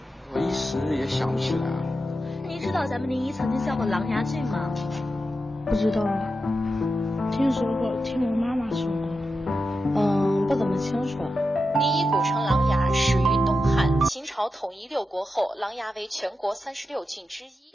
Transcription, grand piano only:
0.35 3.35 C2 soft
0.73 2.21 G2 soft
1.12 2.59 C3 soft
1.50 2.97 E3 soft
2.63 3.37 G2 soft
3.39 6.39 D2 soft
3.78 5.25 A2 soft
4.16 5.63 D3 soft
4.53 6.01 F3 soft
5.67 6.41 A2 soft
5.67 6.02 D5 soft
6.05 6.41 G5 soft
6.43 9.43 A2 soft
6.81 8.29 E3 soft
7.18 8.66 A3 soft
7.56 9.05 C4 soft
8.71 9.45 E3 soft
9.47 12.47 G2 medium
9.85 11.33 D3 soft
10.22 11.70 G3 soft
10.60 12.08 B3 soft
11.36 11.54 D5 soft
11.55 11.73 E5 soft
11.74 12.48 D3 soft
11.74 12.10 F5 soft
12.13 12.48 G5 soft
12.50 14.09 C4 medium
12.88 13.63 G4 soft
13.26 14.01 E4 soft
13.64 14.09 G4 soft
14.03 14.09 E4 soft

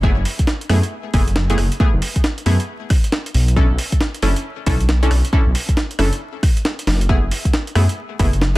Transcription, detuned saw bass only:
0.00 0.14 F#1 medium
0.17 0.24 F#1 loud
0.70 0.81 F#2 medium
1.14 1.25 F#1 loud
1.27 1.56 F#1 medium
1.58 1.69 F#1 medium
1.94 2.01 F#1 loud
2.46 2.58 F#2 medium
3.34 3.67 B1 loud
3.70 3.77 B1 loud
4.22 4.34 F#1 medium
4.67 4.78 B1 loud
4.80 5.09 B1 medium
5.11 5.22 B1 medium
5.47 5.53 B1 loud
5.99 6.10 F#1 medium
6.87 7.19 F#1 loud
7.23 7.30 F#1 loud
7.75 7.87 F#2 medium
8.20 8.31 F#1 loud
8.33 8.57 F#1 medium

